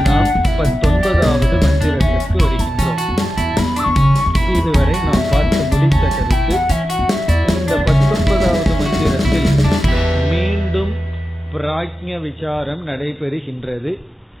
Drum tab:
CC |------------------------------|------------------------------|------------------------------|------------------------------|
HH |x--x--x--x--x--x--x--x--x--x--|x--x--x--x--x--x--x--x--x--x--|x--x--x--x--x--x--x--x--x--x--|x--x--x--x--x--x--x--x--x--x--|
SD |------o-----------o-----o-----|------o-----------o-----o-----|---o--o-----------o-----o-----|---o-----o--------o-----o-----|
BD |o-----o-----o--------o--------|o-----o-----------------------|o-----o-----o--------o--------|o-----o-----------------------|

CC |------------------------------|x-----------------------------|------------------------------|
HH |------------------------------|------------------------------|------------------------------|
SD |o-o-o-o-o-o-o-o-o-o-o-o-o-o-o-|------------------------------|------------------------------|
BD |o-----o-----o-----------------|o-----------------------------|------------------------------|